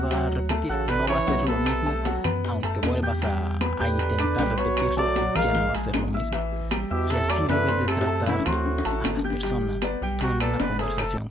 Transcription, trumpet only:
0.70 A4
0.89 B4
1.09 C#5
1.48 A4
3.81 B4
4.58 C#5
4.97 D5
5.36 F5
6.92 G4
7.11 A4
7.30 D5
7.49 B4
7.88 A4
8.27 E4
8.46 F#4
10.23 F#4
10.41 A4
10.61 B4
10.80 G#4
11.01 A4

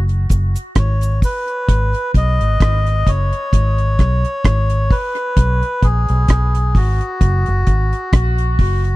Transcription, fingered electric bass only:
Already playing: F#1
0.31 F#1
0.77 G#1
1.69 G#1
2.15 B1
2.41 G#1
2.61 G#1
3.08 F#1
3.54 G#1
4.00 B1
4.45 G#1
5.37 B1
5.83 A#1
6.10 B1
6.29 B1
6.75 G#1
7.21 F#1
7.48 F#1
7.68 G#1
8.13 A#1
8.60 F#1

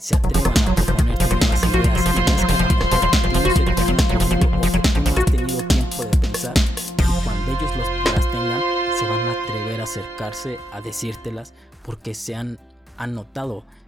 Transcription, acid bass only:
0.13 F3
0.24 F#3
0.34 F3
0.45 F#3
0.67 F#3
0.77 F3
0.88 F3
0.99 D#3
1.20 F3
1.31 F#3
1.41 C4
1.52 F3
1.63 F3
1.74 F#4
1.84 F3
1.95 F#3
2.06 F3
2.17 F#3
2.38 F#3
2.49 F3
2.59 F3
2.70 D#3
2.91 F3
3.02 F#3
3.13 C4
3.24 F3
3.34 F3
3.45 F#4
3.56 F3
3.66 F#3
3.77 F3
3.88 F#3
4.09 F#3
4.20 F3
4.31 F3
4.42 D#3
4.63 F3
4.74 F#3
4.84 C4
4.95 F3
5.06 F3
5.16 F#4
6.99 F3

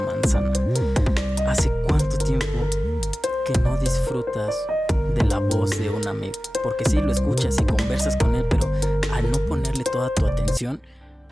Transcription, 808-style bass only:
0.24 C2
0.65 C3
0.81 C2
0.96 G2
1.06 C2
1.58 D#1
1.89 G1
2.82 D#2
2.98 G1
3.55 F1
4.89 G1
5.20 G2
6.86 C2
7.27 C3
7.43 C2
7.58 G2
7.68 C2
8.20 D#1
8.51 G1
9.44 D#2
9.60 G1
10.17 F1

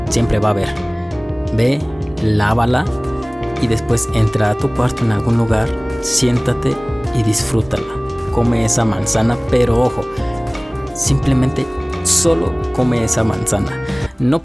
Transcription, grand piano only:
0.07 D#3 F#3 C#4 F4 G#4
1.11 D#3 C#4 F4 F#4 G#4
1.81 D#3 C#4 F4 F#4 G#4
2.86 C3 A#3 D4 D#4 F4
3.41 C3 A#3 D4 D#4 G4
4.61 C3 A#3 D4 D#4 G4
5.65 C3 A#3 D4 D#4 F#4
5.74 G4
6.70 C3 A#3 D4 D#4 G5
7.40 C3 A#3 D4 D#4 G4
8.44 A#2 G#3 C#4 D#4 C5
8.98 A#2 G#3 C#4 D#4 A#4
10.18 A#2 G#3 C#4 D#4 C5
11.23 D#3 C#4 F#4 G#4 F5
12.27 D#3 C#4 F#4 G#4 F5
12.97 D#3 C#4 F#4 A#4 F5
14.01 C3 A#3 D4 D#4 F4

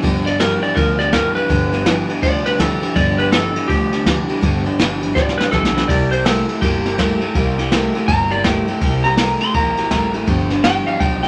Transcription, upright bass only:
0.04 G1
0.77 D2
1.49 G1
2.23 D2
2.96 G1
3.70 D2
4.43 G1
4.80 G1
5.15 A1
5.52 B1
5.89 C2
6.62 G1
7.35 C2
8.08 G1
8.81 C2
9.55 A#1
9.91 A1
10.28 G1
11.00 B1

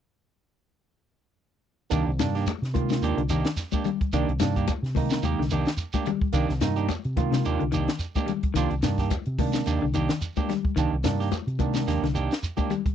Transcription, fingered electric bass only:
1.92 C2
2.07 C2
2.19 G2
2.47 muted fingered electric bass stroke
2.62 C3
3.02 D#2
3.17 C2
4.13 C2
4.28 C2
4.40 G2
4.68 muted fingered electric bass stroke
4.83 C3
5.23 D#2
5.38 C2
6.33 C2
6.50 C2
6.62 G2
6.89 muted fingered electric bass stroke
7.05 C3
7.46 D#2
7.62 C2
8.56 C2
8.71 C2
8.83 G2
9.11 muted fingered electric bass stroke
9.27 C3
9.67 D#2
9.83 C2
10.77 C2
10.92 C2
11.04 G2
11.33 muted fingered electric bass stroke
11.47 C3
11.87 D#2
12.02 C2

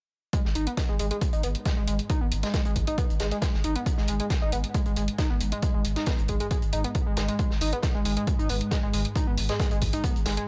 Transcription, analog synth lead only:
0.33 G#3
0.55 D#4
0.67 B3
0.89 G#3
0.99 G#3
1.11 G#3
1.33 D#4
1.43 B3
1.65 G#3
1.77 G#3
1.87 G#3
2.10 D#4
2.21 B3
2.43 G#3
2.54 G#3
2.65 G#3
2.87 D#4
2.98 B3
3.20 G#3
3.31 G#3
3.42 G#3
3.64 D#4
3.76 B3
3.98 G#3
4.08 G#3
4.20 G#3
4.42 D#4
4.53 B3
4.74 G#3
4.86 G#3
4.97 G#3
5.19 D#4
5.30 B3
5.52 G#3
5.63 G#3
5.74 G#3
5.96 D#4
6.07 B3
6.29 G#3
6.40 G#3
6.51 G#3
6.73 D#4
6.84 B3
7.06 G#3
7.17 G#3
7.28 G#3
7.39 G#3
7.61 D#4
7.73 B3
7.95 G#3
8.05 G#3
8.17 G#3
8.39 D#4
8.49 B3
8.71 G#3
8.83 G#3
8.94 G#3
9.16 D#4
9.27 B3
9.49 G#3
9.60 G#3
9.71 G#3
9.93 D#4
10.04 B3
10.26 G#3
10.37 G#3

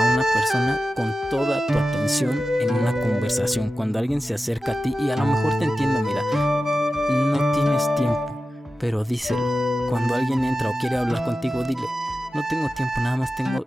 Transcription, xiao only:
Already playing: A4
0.43 A4
0.50 G4
0.96 G4
1.42 E4
1.72 D4
2.30 B4
2.75 B4
2.83 D5
2.89 B4
2.97 D5
3.05 B4
3.12 D5
3.19 B4
3.28 D5
3.35 B4
4.62 G4
4.90 G4
5.19 A4
5.65 A4
5.78 A4
6.06 B4
6.35 D5
6.64 D5
6.95 D5
7.39 D5
9.25 D5
9.32 B4

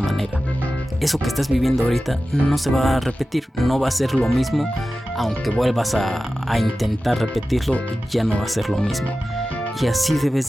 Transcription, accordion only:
3.88 C5
4.03 C5
4.33 E5
4.63 F5
4.78 G5
4.93 F5
5.07 F5
5.23 D5
5.54 C5
8.62 C5
8.78 D5
8.92 E5
9.07 F5
9.23 F5
9.67 A4
9.81 C5

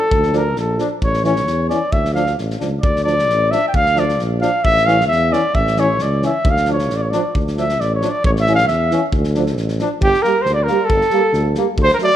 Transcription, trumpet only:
Already playing: A4
0.37 A#4
0.59 A4
1.04 C#5
1.25 C#5
1.70 D5
1.92 E5
2.14 F5
2.81 D5
3.04 D5
3.51 E5
3.68 G5
3.75 F5
3.99 D5
4.41 F5
4.64 E5
4.86 F5
5.07 E5
5.32 D5
5.55 E5
5.80 C#5
6.02 D5
6.26 E5
6.50 F5
6.72 C#5
6.96 D5
7.02 C#5
7.10 D5
7.58 E5
7.80 D5
7.95 C#5
8.09 D5
8.25 C#5
8.40 E5
8.55 F5
8.68 E5
10.03 G4
10.22 A#4
10.42 C5
10.53 D5
10.63 A#4
10.85 A4
11.83 C5
11.94 A#4
12.03 D5

